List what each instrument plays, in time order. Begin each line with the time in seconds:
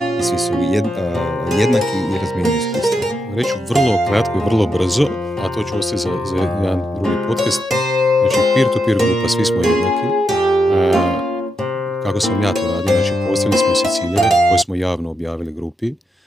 Already playing: nylon-string guitar A#2 C#4, twelve-string acoustic guitar F4
0.20 nylon-string guitar F3
0.53 nylon-string guitar C#4
0.84 nylon-string guitar F3
1.15 nylon-string guitar C3
1.47 nylon-string guitar G3
1.51 twelve-string acoustic guitar G#4
1.73 twelve-string acoustic guitar C5
1.79 nylon-string guitar E4, twelve-string acoustic guitar A#4
2.12 nylon-string guitar G3
2.44 nylon-string guitar A#3, twelve-string acoustic guitar A#4
2.74 nylon-string guitar G3, twelve-string acoustic guitar C5
2.83 twelve-string acoustic guitar A#4
2.92 twelve-string acoustic guitar G#4
3.02 twelve-string acoustic guitar A#4
3.10 nylon-string guitar A#3
3.42 nylon-string guitar G3, twelve-string acoustic guitar C5
3.73 nylon-string guitar F2, twelve-string acoustic guitar F5
4.06 nylon-string guitar C3
4.40 nylon-string guitar G#3
4.72 nylon-string guitar C3
5.05 nylon-string guitar F3
5.37 nylon-string guitar C3
5.72 nylon-string guitar F3
6.05 nylon-string guitar C3
6.38 nylon-string guitar F2
7.04 nylon-string guitar C3 G#3 F4
7.38 twelve-string acoustic guitar C#5
7.71 nylon-string guitar C3, twelve-string acoustic guitar C5
8.30 twelve-string acoustic guitar C5 C#5
8.36 nylon-string guitar G#3 C4 F4
8.99 nylon-string guitar A#2, twelve-string acoustic guitar A#4
9.63 nylon-string guitar A#3 C#4 F4, twelve-string acoustic guitar G#4
10.29 nylon-string guitar F2, twelve-string acoustic guitar G4
10.93 nylon-string guitar A#3 C#4 F4, twelve-string acoustic guitar F4
11.59 nylon-string guitar C3
12.23 nylon-string guitar A#3 C4 E4
12.56 twelve-string acoustic guitar C#5
12.87 nylon-string guitar G2, twelve-string acoustic guitar C5
13.51 nylon-string guitar A#3 C4 E4, twelve-string acoustic guitar C5
13.84 twelve-string acoustic guitar E5
14.16 nylon-string guitar F2, twelve-string acoustic guitar F5
14.23 twelve-string acoustic guitar G5
14.31 twelve-string acoustic guitar F5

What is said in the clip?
i svi su jed- a, jednaki i razmjenjuju iskustva. Reću vrlo kratko i vrlo brzo, a to ću ostaviti za, za jedan drugi podcast. Znači, peer-to-peer grupa, svi smo jednaki. E, kako sam ja to radio, znači postavili smo si ciljeve koje smo javno objavili grupi.